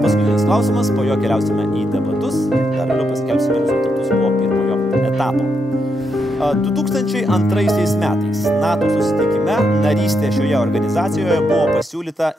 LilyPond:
\new Staff \with { instrumentName = "Felt piano" } { \time 6/8 \key c \minor \tempo 4. = 51 << { c''2~ c''8 r8 | c''8 ees''8 d''16 bes'16 c''8 bes'8 g'8 | c''2~ c''8 r8 | r8 ees''4 d''8 c''16 aes'16 bes'8 |
c''2~ c''16 bes'16 d''16 c''16 | } \\ { aes,16 aes'16 c'16 aes'16 g'16 aes'16 ees16 aes'16 ees16 c'16 aes'16 ees16 | c8 g'8 d'8 g'8 g8. r16 | c8 d'8 c'8 g'8 g8 g'8 | aes,8 aes'8 ees'8 aes'8 ees8 aes'8 |
aes,8 ees'8 c'8 aes'8 ees8 aes'8 | } >> }